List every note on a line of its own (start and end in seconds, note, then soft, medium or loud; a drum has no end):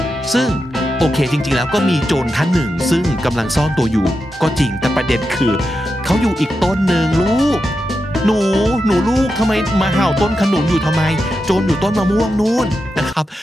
0.00 0.26 C2 loud
0.00 0.13 E4 medium
0.00 0.46 G4 medium
0.00 0.45 E5 loud
0.11 0.21 G4 medium
0.23 closed hi-hat medium
0.23 shekere medium
0.36 0.76 C3 medium
0.36 cross-stick medium
0.36 low agogo medium
0.48 0.60 E5 medium
0.48 kick medium
0.48 shekere medium
0.62 muted clean electric guitar stroke medium
0.74 1.23 C2 medium
0.74 0.90 C4 medium
0.74 0.86 E4 medium
0.74 1.22 G4 medium
0.74 1.22 E5 medium
0.74 cross-stick medium
0.74 closed hi-hat soft
0.74 low agogo medium
0.74 shekere medium
0.88 0.98 E4 medium
1.00 1.15 C4 medium
1.00 1.11 E4 medium
1.00 kick medium
1.00 shekere loud
1.13 cross-stick medium
1.13 low agogo medium
1.26 1.33 F4 medium
1.26 1.34 D5 medium
1.26 closed hi-hat soft
1.26 shekere medium
1.38 1.68 C2 medium
1.38 1.54 E4 medium
1.38 1.49 C5 medium
1.51 1.57 G4 medium
1.51 1.62 E5 medium
1.51 1.58 E5 loud
1.51 kick medium
1.51 cross-stick medium
1.51 low agogo medium
1.51 shekere loud
1.64 1.75 E5 medium
1.69 1.77 G5 medium
1.77 1.97 G2 medium
1.77 1.92 C4 medium
1.77 2.25 A4 medium
1.77 1.88 E5 medium
1.77 2.26 F5 medium
1.77 closed hi-hat soft
1.90 muted clean electric guitar stroke medium
2.01 2.31 D2 medium
2.01 2.17 D4 medium
2.01 2.13 F4 medium
2.01 kick medium
2.01 cross-stick medium
2.01 low agogo medium
2.01 shekere medium
2.15 2.26 A4 medium
2.26 2.38 F5 medium
2.26 closed hi-hat soft
2.26 shekere medium
2.40 2.79 D3 medium
2.40 2.55 D4 medium
2.40 cross-stick medium
2.40 low agogo medium
2.53 2.64 F5 medium
2.53 kick medium
2.53 shekere medium
2.66 2.77 F5 medium
2.77 2.97 D2 medium
2.77 2.94 C4 medium
2.77 2.90 F4 medium
2.77 closed hi-hat soft
2.77 low agogo medium
2.77 shekere medium
2.92 3.03 F4 medium
3.04 3.34 G1 medium
3.04 3.19 B3 medium
3.04 3.16 G4 medium
3.04 kick medium
3.04 shekere loud
3.18 cross-stick medium
3.18 low agogo medium
3.31 closed hi-hat soft
3.31 shekere medium
3.42 3.72 G1 medium
3.42 3.57 D4 medium
3.42 3.54 D5 medium
3.55 3.67 G5 medium
3.55 kick medium
3.55 cross-stick medium
3.55 low agogo medium
3.55 shekere loud
3.69 3.80 G5 medium
3.81 4.01 D2 medium
3.81 3.96 B3 medium
3.81 muted clean electric guitar stroke medium
3.81 closed hi-hat soft
3.81 shekere medium
3.94 4.05 G4 medium
4.05 4.26 C2 loud
4.05 4.20 E4 medium
4.05 muted clean electric guitar stroke medium
4.05 kick medium
4.05 cross-stick medium
4.05 low agogo medium
4.05 shekere medium
4.20 4.31 C5 medium
4.20 shekere soft
4.32 4.44 G5 medium
4.32 closed hi-hat soft
4.32 shekere medium
4.45 4.75 C2 medium
4.45 4.60 E4 medium
4.45 cross-stick medium
4.45 low agogo medium
4.58 4.69 G5 medium
4.58 kick medium
4.58 shekere medium
4.71 4.82 G5 medium
4.82 5.22 C2 medium
4.82 4.97 C4 medium
4.82 4.95 G4 medium
4.82 5.08 D5 medium
4.82 cross-stick medium
4.82 closed hi-hat soft
4.82 low agogo medium
4.82 shekere medium
4.97 5.08 G4 medium
4.97 shekere soft
5.08 5.33 C5 medium
5.08 muted steel-string acoustic guitar stroke medium
5.08 muted clean electric guitar stroke medium
5.08 kick medium
5.08 shekere loud
5.22 cross-stick medium
5.22 low agogo medium
5.33 5.54 C2 medium
5.33 6.07 B4 medium
5.33 closed hi-hat soft
5.33 shekere medium
5.47 5.62 E4 medium
5.47 5.58 E5 medium
5.47 shekere soft
5.59 5.70 C2 medium
5.59 5.71 G5 medium
5.59 kick medium
5.59 cross-stick medium
5.59 low agogo medium
5.59 shekere loud
5.73 6.11 C2 medium
5.73 5.84 G5 medium
5.85 5.97 G5 medium
5.85 muted steel-string acoustic guitar stroke medium
5.85 closed hi-hat soft
5.85 shekere medium
5.99 6.10 G4 medium
6.10 6.30 D2 medium
6.10 6.27 D4 medium
6.10 6.23 F4 medium
6.10 6.58 A4 medium
6.10 kick medium
6.10 cross-stick medium
6.10 low agogo medium
6.10 shekere medium
6.25 6.36 A4 medium
6.25 shekere soft
6.36 6.49 F5 medium
6.36 closed hi-hat medium
6.36 shekere medium
6.50 6.79 D2 medium
6.50 6.64 D4 medium
6.50 cross-stick medium
6.50 low agogo medium
6.62 6.74 F5 medium
6.62 kick medium
6.62 shekere medium
6.77 6.87 F5 medium
6.87 7.07 D2 medium
6.87 7.02 B3 medium
6.87 7.00 F4 medium
6.87 7.13 F5 loud
6.87 closed hi-hat medium
6.87 low agogo medium
6.87 shekere medium
7.01 7.12 F4 medium
7.01 shekere soft
7.11 7.32 G1 loud
7.11 7.26 B3 medium
7.11 7.25 D4 medium
7.11 7.38 E5 medium
7.11 kick medium
7.11 shekere loud
7.26 cross-stick medium
7.26 low agogo medium
7.39 7.58 G1 medium
7.39 8.12 D5 medium
7.39 closed hi-hat medium
7.39 shekere medium
7.50 7.65 D4 medium
7.50 7.63 B4 medium
7.50 shekere soft
7.64 7.74 G1 medium
7.64 7.75 D5 medium
7.64 kick medium
7.64 cross-stick medium
7.64 low agogo medium
7.64 shekere medium
7.76 8.15 G1 medium
7.76 7.88 D5 medium
7.76 shekere soft
7.89 8.04 B3 medium
7.89 8.01 D5 medium
7.89 closed hi-hat soft
7.89 shekere medium
8.04 8.14 D4 medium
8.14 8.34 C2 medium
8.14 8.26 E4 medium
8.14 8.30 E4 medium
8.14 8.62 C5 medium
8.14 kick medium
8.14 cross-stick medium
8.14 low agogo medium
8.14 shekere loud
8.28 8.39 G4 medium
8.28 shekere soft
8.40 8.52 E5 medium
8.40 closed hi-hat soft
8.40 shekere medium
8.53 8.82 C2 medium
8.53 8.69 E4 medium
8.53 cross-stick medium
8.53 low agogo medium
8.65 8.77 E5 medium
8.65 kick medium
8.65 shekere medium
8.78 8.89 E5 medium
8.90 9.30 C2 medium
8.90 9.07 C4 medium
8.90 9.02 E4 medium
8.90 cross-stick medium
8.90 closed hi-hat medium
8.90 low agogo medium
8.90 shekere medium
9.04 9.15 E4 medium
9.04 shekere soft
9.16 9.31 C4 medium
9.16 9.28 E4 medium
9.16 kick medium
9.16 shekere loud
9.29 9.42 G5 medium
9.29 cross-stick medium
9.29 low agogo medium
9.41 9.61 C2 medium
9.41 9.54 F5 loud
9.41 closed hi-hat soft
9.41 shekere medium
9.54 9.70 E4 medium
9.54 9.66 C5 medium
9.54 9.67 D#5 medium
9.54 shekere soft
9.66 9.77 C2 medium
9.66 9.81 E5 loud
9.66 9.79 E5 medium
9.66 kick medium
9.66 cross-stick medium
9.66 low agogo medium
9.66 shekere loud
9.79 10.17 C#2 medium
9.79 9.93 C5 medium
9.79 9.91 E5 medium
9.79 shekere soft
9.92 10.07 C4 medium
9.92 10.05 D5 medium
9.92 10.05 E5 medium
9.92 closed hi-hat soft
10.05 10.17 E4 medium
10.05 10.18 E5 medium
10.17 10.37 D2 loud
10.17 10.32 D4 medium
10.17 10.29 D4 medium
10.17 10.31 F5 medium
10.17 kick medium
10.17 cross-stick medium
10.17 low agogo medium
10.17 shekere loud
10.31 10.42 F4 medium
10.31 10.43 E5 medium
10.31 shekere soft
10.43 10.57 D5 medium
10.43 10.55 D5 medium
10.43 closed hi-hat soft
10.43 shekere medium
10.56 10.85 D2 medium
10.56 10.71 D4 medium
10.56 10.69 C5 medium
10.56 cross-stick medium
10.56 low agogo medium
10.56 shekere soft
10.68 10.80 D5 medium
10.68 10.82 D5 medium
10.68 kick medium
10.68 shekere loud
10.82 10.95 C5 medium
10.82 10.93 D5 medium
10.82 shekere soft
10.93 11.13 G#1 medium
10.93 11.06 D4 medium
10.93 11.07 B4 medium
10.93 closed hi-hat soft
10.93 low agogo medium
10.93 shekere medium
11.06 11.18 D4 medium
11.06 11.20 A4 medium
11.06 shekere soft
11.18 11.38 G1 loud
11.18 11.33 B3 medium
11.18 11.31 D4 medium
11.18 12.72 B4 medium
11.18 kick medium
11.18 shekere loud
11.31 cross-stick medium
11.31 low agogo medium
11.31 shekere soft
11.44 11.64 G1 medium
11.44 closed hi-hat soft
11.44 shekere medium
11.57 11.72 D4 medium
11.57 11.69 B4 medium
11.57 shekere soft
11.69 11.93 A1 medium
11.69 11.82 D5 medium
11.69 kick medium
11.69 cross-stick medium
11.69 low agogo medium
11.69 shekere loud
11.82 11.94 D5 medium
11.82 shekere soft
11.94 12.20 B1 medium
11.94 12.10 B3 medium
11.94 12.07 D5 medium
11.94 closed hi-hat soft
11.94 shekere medium
12.08 12.20 D4 medium
12.08 shekere soft
12.20 12.40 C2 medium
12.20 12.33 C4 medium
12.20 12.34 E4 medium
12.20 kick medium
12.20 cross-stick medium
12.20 low agogo medium
12.20 shekere medium
12.32 shekere soft
12.45 12.58 C5 medium
12.45 closed hi-hat medium
12.45 shekere medium
12.58 12.88 C2 medium
12.58 12.72 E4 medium
12.58 cross-stick medium
12.58 low agogo medium
12.71 12.83 C5 medium
12.71 kick medium
12.71 shekere medium
12.86 12.96 C5 medium
12.96 13.13 C2 medium
12.96 13.10 C4 medium
12.96 13.08 C4 medium
12.96 cross-stick medium
12.96 closed hi-hat medium
12.96 low agogo medium
12.96 shekere medium
13.09 shekere soft